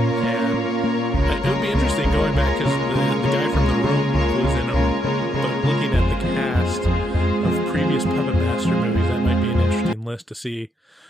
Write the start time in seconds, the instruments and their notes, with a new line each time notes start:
Already playing: analog synth bass A#2, cello section A#2, ambient pad A#3 C#4 A#4 F5, viola section A#3 F4, violin section A#4 C#5
0.24 analog synth bass A#3
0.54 analog synth bass A#3
0.84 analog synth bass A#3
1.13 analog synth bass C#2, cello section C#3, viola section G#3 F4, ambient pad A#3 C#4 F4 G#4, violin section A#4 C#5, taiko
1.44 analog synth bass C#3, cello section C#3, viola section G#3 F4, violin section A#4 C#5
1.74 analog synth bass C#2, cello section C#3, viola section G#3 F4, violin section A#4 C#5
2.04 analog synth bass C#2, cello section C#3, viola section G#3 F4, violin section A#4 C#5, taiko
2.34 analog synth bass C#2, cello section C#3, viola section G#3 F4, violin section A#4 C#5
2.64 cello section C#3, analog synth bass C#3, viola section G#3 F4, violin section A#4 C#5
2.94 cello section C#3, analog synth bass C#3, viola section G#3 F4, violin section A#4 C#5
3.23 cello section C#3, analog synth bass C#3, viola section G#3 F4, violin section A#4 C#5
3.53 analog synth bass C#2, cello section C#3, viola section G#3 F4, violin section A#4 C#5
3.84 cello section C#3, analog synth bass C#3, viola section G#3 F4, violin section A#4 C#5
4.13 analog synth bass C#2, cello section C#3, viola section G#3 F4, violin section A#4 C#5
4.43 analog synth bass C#2, cello section C#3, viola section G#3 F4, violin section A#4 C#5
4.73 analog synth bass C#2, cello section C#3, viola section G#3 F4, violin section A#4 C#5
5.03 cello section C#3, analog synth bass C#3, viola section G#3 F4, violin section A#4 C#5
5.33 cello section C#3, analog synth bass C#3, viola section G#3 F4, violin section A#4 C#5
5.64 analog synth bass C#3, cello section C#3, viola section G#3 F4, violin section A#4 C#5
5.94 analog synth bass F2, cello section F2, ambient pad G#3 C4 F4 G#4, viola section G#3 F4, violin section G#4 C5, taiko
6.23 cello section F2, analog synth bass F3, viola section G#3 F4, violin section G#4 C5
6.53 cello section F2, analog synth bass F2, viola section G#3 F4, violin section G#4 C5
6.82 cello section F2, analog synth bass F2, viola section G#3 F4, violin section G#4 C5, taiko
7.13 cello section F2, analog synth bass F2, viola section G#3 F4, violin section G#4 C5
7.44 cello section F2, analog synth bass F3, viola section G#3 F4, violin section G#4 C5
7.73 cello section F2, analog synth bass F3, viola section G#3 F4, violin section G#4 C5
8.04 cello section F2, analog synth bass F3, viola section G#3 F4, violin section G#4 C5
8.34 analog synth bass F2, cello section F2, viola section G#3 F4, violin section G#4 C5, reverse cymbal
8.64 cello section F2, analog synth bass F3, viola section G#3 F4, violin section G#4 C5
8.94 cello section F2, analog synth bass F2, viola section G#3 F4, violin section G#4 C5
9.23 cello section F2, analog synth bass F2, viola section G#3 F4, violin section G#4 C5
9.54 cello section F2, analog synth bass F2, viola section G#3 F4, violin section G#4 C5
9.85 cello section F2, analog synth bass F3, viola section G#3 F4, violin section G#4 C5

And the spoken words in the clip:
and I, it would be interesting going back because the the guy from The Room was in them, but looking at the cast of previous Puppet Master movies, that might be an interesting list to see